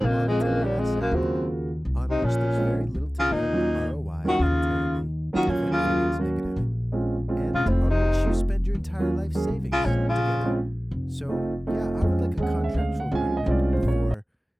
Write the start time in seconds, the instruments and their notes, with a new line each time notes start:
0.01 upright bass A#1, tenor saxophone A#3
0.07 baritone saxophone F2
0.28 baritone saxophone F2, tenor saxophone G#3
0.39 tenor saxophone A#3, grand piano C4 C#4 F4 G#4
0.43 baritone saxophone F2
0.64 baritone saxophone D#2, tenor saxophone G3
0.78 baritone saxophone F2, tenor saxophone G#3
1.00 baritone saxophone F#2, tenor saxophone A#3
1.11 upright bass D#2, baritone saxophone F#2, grand piano C#3 A#3 F4 F#4, tenor saxophone C4
1.85 upright bass C2
2.10 baritone saxophone C3, tenor saxophone D#4
2.22 upright bass A#1, baritone saxophone A#2, tenor saxophone C#4
2.57 grand piano G#3 C4 C#4 F4
2.94 upright bass C#2
3.19 baritone saxophone C#3, tenor saxophone F4
3.31 upright bass D#2, baritone saxophone A#2, tenor saxophone D#4
3.53 grand piano F#3 A#3 C#4 F4
4.24 baritone saxophone D#3, grand piano F#3 A#3 C#4 F4
4.28 tenor saxophone F#4
4.39 upright bass D#2, baritone saxophone C#3, tenor saxophone F4
5.33 baritone saxophone D#3, grand piano F#3 A#3 C#4 F4, tenor saxophone F#4, muted upright bass stroke
5.47 upright bass D#2, baritone saxophone A#2, tenor saxophone C#4
5.71 baritone saxophone C#3, tenor saxophone F4
5.83 grand piano F#3 A#3 C#4 F4
6.19 grand piano F#3 A#3 C#4 F#4
6.44 muted upright bass stroke
6.56 upright bass A#1
6.92 grand piano G#3 C4 C#4 F4
7.28 grand piano G#3 C4 C#4 F4
7.53 upright bass E1, baritone saxophone C#3, tenor saxophone F4
7.65 upright bass F1, baritone saxophone A2, grand piano A3 C4 D#4 F4, tenor saxophone C4
7.89 baritone saxophone C3, tenor saxophone D#4
8.25 grand piano A3 C4 D#4 F4
8.75 upright bass D#2
8.99 grand piano F#3 A#3 C#4 F4
9.35 grand piano F#3 A#3 C#4 G#4
9.48 upright bass C2
9.72 baritone saxophone C#3, tenor saxophone F4
9.85 upright bass A#1, baritone saxophone A#2, grand piano G#3 C4 C#4 F4, tenor saxophone C#4
10.08 baritone saxophone C#3, tenor saxophone F4
10.44 grand piano G#3 C4 C#4 F4
10.91 upright bass F1
11.28 grand piano A3 C4 D#4 F4
11.67 grand piano A3 C4 D#4 F4
12.01 upright bass F2, grand piano G#3 C4 C#4 F4
12.37 upright bass D#2, grand piano G#3 C4 C#4 G#4
12.43 grand piano F#5
12.64 grand piano E5
12.74 upright bass D2, grand piano F5
13.00 grand piano F#5
13.11 upright bass C#2, grand piano G#3 C4 C#4 F4 G#5
13.37 grand piano D#5
13.46 upright bass C2, grand piano G#3 C4 C#4 F4
13.51 grand piano D5
13.73 grand piano C5
13.83 upright bass A#1
13.88 grand piano C#5
14.11 grand piano D#5